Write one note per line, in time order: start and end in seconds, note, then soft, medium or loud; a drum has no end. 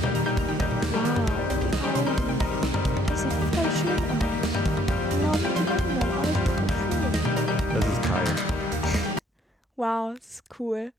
0.00 1.26 D#3 medium
0.00 4.84 G3 medium
0.00 0.18 G3 medium
0.00 1.26 A#3 medium
0.00 0.18 A#3 medium
0.00 0.18 D#4 medium
0.00 1.24 G4 medium
0.00 0.18 G4 medium
0.00 0.14 G5 medium
0.00 mid tom medium
0.15 0.23 D#3 loud
0.15 0.25 A#5 medium
0.15 closed hi-hat medium
0.26 0.48 G3 medium
0.26 0.48 A#3 medium
0.26 0.48 D#4 medium
0.26 0.48 G4 medium
0.26 0.36 G6 medium
0.37 0.46 D#2 loud
0.37 0.47 A#5 loud
0.37 kick medium
0.37 closed hi-hat medium
0.48 0.57 D#3 medium
0.48 0.59 G5 medium
0.60 0.68 D#2 loud
0.60 0.82 G3 medium
0.60 0.82 A#3 medium
0.60 0.82 D#4 medium
0.60 0.82 G4 medium
0.60 0.70 D#5 medium
0.60 kick loud
0.60 closed hi-hat medium
0.60 cowbell medium
0.71 0.81 G4 medium
0.71 mid tom medium
0.82 0.91 D#2 loud
0.82 0.92 A#3 medium
0.82 snare loud
0.82 closed hi-hat medium
0.94 1.04 G3 medium
0.94 1.16 G3 medium
0.94 1.16 A#3 medium
0.94 1.16 D#4 medium
0.94 1.16 G4 loud
1.05 1.15 D#3 medium
1.05 1.13 D#3 loud
1.05 closed hi-hat medium
1.16 1.26 G3 medium
1.16 mid tom medium
1.27 1.36 C2 loud
1.27 4.85 D#3 medium
1.27 1.38 D#3 loud
1.27 1.65 G3 medium
1.27 3.06 C4 medium
1.27 1.65 C4 medium
1.27 1.65 D#4 medium
1.27 8.45 G4 medium
1.27 1.65 G4 loud
1.27 kick loud
1.27 closed hi-hat medium
1.39 1.49 G3 medium
1.50 1.58 C2 loud
1.50 1.60 C4 medium
1.50 closed hi-hat medium
1.50 cowbell medium
1.61 1.70 C2 loud
1.61 1.71 G4 medium
1.72 1.81 C2 loud
1.72 1.83 D#5 loud
1.72 snare loud
1.72 closed hi-hat medium
1.84 1.99 G3 medium
1.84 1.99 C4 medium
1.84 1.99 D#4 medium
1.84 1.99 G4 loud
1.84 1.94 G5 medium
1.95 2.04 C3 loud
1.95 2.05 C6 medium
1.95 closed hi-hat medium
2.06 2.29 G3 medium
2.06 2.29 C4 medium
2.06 2.29 D#4 medium
2.06 2.29 A#4 medium
2.06 2.17 G6 medium
2.18 2.26 C2 loud
2.18 2.28 C6 loud
2.18 kick medium
2.18 closed hi-hat medium
2.29 2.37 C3 medium
2.29 2.39 G5 medium
2.40 2.49 C2 loud
2.40 2.62 G3 medium
2.40 2.63 C4 medium
2.40 2.62 D#4 medium
2.40 2.63 A#4 loud
2.40 2.50 D#5 medium
2.40 kick medium
2.40 closed hi-hat medium
2.51 2.62 G4 medium
2.63 2.71 C2 loud
2.63 2.73 C4 medium
2.63 snare loud
2.63 closed hi-hat medium
2.74 2.84 G3 medium
2.74 2.96 G3 medium
2.74 2.96 C4 medium
2.74 2.96 D#4 medium
2.74 2.96 A#4 loud
2.74 mid tom loud
2.85 2.94 C3 loud
2.85 2.95 D#3 medium
2.85 kick medium
2.85 closed hi-hat medium
2.97 3.07 G3 medium
2.97 mid tom medium
3.08 3.16 D#2 loud
3.08 3.18 D#3 loud
3.08 3.45 G3 medium
3.08 3.45 A#3 medium
3.08 4.87 A#3 medium
3.08 3.45 D#4 medium
3.08 3.45 G4 loud
3.08 kick loud
3.08 closed hi-hat medium
3.19 3.29 G3 medium
3.30 3.39 D#2 loud
3.30 3.41 A#3 medium
3.30 closed hi-hat medium
3.42 3.50 D#2 loud
3.42 3.52 G4 medium
3.53 3.61 D#2 loud
3.53 3.63 D#5 loud
3.53 snare loud
3.53 closed hi-hat medium
3.64 3.79 G3 medium
3.64 3.79 A#3 medium
3.64 3.79 D#4 medium
3.64 3.79 G4 medium
3.64 3.74 G5 medium
3.75 3.84 D#3 medium
3.75 3.86 A#5 medium
3.75 closed hi-hat medium
3.87 4.09 G3 medium
3.87 4.09 A#3 medium
3.87 4.09 D#4 medium
3.87 4.09 G4 medium
3.87 3.97 G6 medium
3.98 4.07 D#2 loud
3.98 4.08 A#5 loud
3.98 kick medium
3.98 closed hi-hat medium
4.09 4.18 D#3 medium
4.09 4.19 G5 medium
4.20 4.29 D#2 loud
4.20 4.43 G3 medium
4.20 4.43 A#3 medium
4.20 4.43 D#4 medium
4.20 4.43 G4 medium
4.20 4.31 D#5 medium
4.20 kick loud
4.20 closed hi-hat medium
4.32 4.42 G4 medium
4.43 4.52 D#2 loud
4.43 4.53 A#3 medium
4.43 snare loud
4.43 closed hi-hat medium
4.54 4.65 G3 medium
4.54 4.77 G3 medium
4.54 4.77 A#3 medium
4.54 4.77 D#4 medium
4.54 4.77 G4 medium
4.54 mid tom loud
4.66 4.74 D#3 loud
4.66 4.76 D#3 medium
4.66 kick medium
4.66 closed hi-hat medium
4.77 4.87 G3 medium
4.77 mid tom medium
4.88 4.97 F2 loud
4.88 4.98 F3 loud
4.88 6.67 F3 medium
4.88 8.46 G3 medium
4.88 5.26 G3 medium
4.88 6.67 C4 medium
4.88 5.26 C4 medium
4.88 5.26 F4 medium
4.88 5.26 G4 loud
4.88 kick loud
4.88 closed hi-hat medium
4.99 5.10 G3 medium
5.11 5.19 F2 loud
5.11 5.21 C4 medium
5.11 closed hi-hat medium
5.22 5.31 F2 loud
5.22 5.32 G4 medium
5.33 5.42 F2 loud
5.33 5.44 F5 medium
5.33 snare loud
5.33 closed hi-hat medium
5.45 5.60 G3 medium
5.45 5.60 C4 medium
5.45 5.60 F4 medium
5.45 5.60 G4 medium
5.45 5.55 G5 medium
5.56 5.65 F3 medium
5.56 5.66 C6 medium
5.56 closed hi-hat medium
5.56 cowbell medium
5.67 5.90 G3 medium
5.67 5.90 C4 medium
5.67 5.90 F4 medium
5.67 5.90 G4 medium
5.67 5.77 G6 medium
5.78 5.87 F2 loud
5.78 5.89 C6 loud
5.78 kick medium
5.78 closed hi-hat medium
5.90 5.98 F3 medium
5.90 6.00 G5 medium
6.01 6.10 F2 loud
6.01 6.23 G3 medium
6.01 6.23 C4 medium
6.01 6.23 F4 medium
6.01 6.23 G4 loud
6.01 6.11 F5 medium
6.01 kick medium
6.01 closed hi-hat medium
6.01 cowbell medium
6.12 6.22 G4 medium
6.24 6.32 F2 loud
6.24 6.34 C4 medium
6.24 snare loud
6.24 closed hi-hat medium
6.35 6.45 G3 medium
6.35 6.57 G3 medium
6.35 6.57 C4 medium
6.35 6.57 F4 medium
6.35 6.57 G4 medium
6.35 mid tom loud
6.46 6.55 F3 loud
6.46 6.56 F3 medium
6.46 kick medium
6.46 closed hi-hat medium
6.57 6.68 G3 medium
6.57 mid tom medium
6.69 6.77 D#2 loud
6.69 6.79 D#3 loud
6.69 8.47 D#3 medium
6.69 7.06 G3 medium
6.69 8.47 A#3 medium
6.69 7.06 A#3 medium
6.69 7.06 D#4 medium
6.69 7.06 G4 loud
6.69 kick loud
6.69 closed hi-hat medium
6.80 6.90 G3 medium
6.91 7.00 D#2 loud
6.91 7.02 A#3 medium
6.91 closed hi-hat medium
7.03 7.11 D#2 loud
7.03 7.13 G4 medium
7.14 7.22 D#2 loud
7.14 7.24 D#5 medium
7.14 snare loud
7.14 closed hi-hat medium
7.25 7.40 G3 medium
7.25 7.40 A#3 medium
7.25 7.40 D#4 medium
7.25 7.40 G4 medium
7.25 7.35 G5 medium
7.25 mid tom medium
7.36 7.45 D#3 medium
7.36 7.47 A#5 medium
7.36 closed hi-hat medium
7.36 cowbell medium
7.48 7.70 G3 medium
7.48 7.70 A#3 medium
7.48 7.70 D#4 medium
7.48 7.70 G4 medium
7.48 7.58 G6 medium
7.59 7.68 D#2 loud
7.59 7.69 A#5 loud
7.59 kick medium
7.59 closed hi-hat medium
7.70 7.79 D#3 medium
7.70 7.80 G5 medium
7.81 7.90 D#2 loud
7.81 8.04 G3 medium
7.81 8.04 A#3 medium
7.81 8.04 D#4 medium
7.81 8.04 F4 loud
7.81 7.92 D#5 medium
7.81 kick loud
7.81 closed hi-hat medium
7.93 8.03 G4 medium
7.93 mid tom medium
8.04 8.13 D#2 loud
8.04 8.14 A#3 medium
8.04 clap medium
8.15 8.38 G3 medium
8.15 8.26 G3 medium
8.15 8.38 A#3 medium
8.15 8.38 D#4 medium
8.15 8.38 G4 loud
8.27 8.35 D#3 loud
8.27 8.37 D#3 medium
8.27 clap loud
8.38 8.48 G3 medium
8.38 clap loud
8.49 8.58 D#2 loud
8.49 8.59 D#3 medium
8.49 9.19 D#3 medium
8.49 8.72 G3 medium
8.49 9.19 G3 medium
8.49 8.72 A#3 medium
8.49 9.19 A#3 medium
8.49 8.71 D#4 medium
8.49 8.72 G4 medium
8.49 9.19 G4 medium
8.49 kick loud
8.49 closed hi-hat medium
8.61 8.71 G3 medium
8.72 8.80 D#2 medium
8.72 8.82 A#3 medium
8.72 closed hi-hat medium
8.83 8.92 D#2 loud
8.83 9.05 G3 medium
8.83 9.05 A#3 medium
8.83 9.05 D#4 medium
8.83 8.93 G4 medium
8.83 9.05 G4 medium
8.94 9.03 D#2 loud
8.94 9.04 D#5 medium
8.94 snare loud
8.94 closed hi-hat medium
9.06 9.16 G5 medium